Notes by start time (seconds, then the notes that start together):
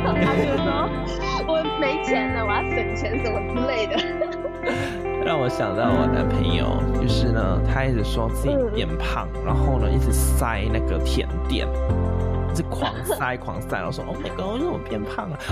Already playing: D3 F3 C4 E4 F4 E5
0.16 D4
0.58 E4
1.22 G4
1.65 A4
1.86 G4
2.07 C4
2.49 G4
2.71 F4
3.14 G4
3.56 E4
3.99 F4
4.63 F4
5.05 G4
5.27 F4
5.48 E4
5.84 B3
5.88 C4
5.92 G4
5.96 A4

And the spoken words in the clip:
阿哥说我没钱了，我要省钱什么之类的。让我想到我男朋友，就是呢，他一直说自己变胖，嗯、然后呢，一直塞那个甜点。就狂塞 狂塞，我说 Oh my God，为什么变胖了？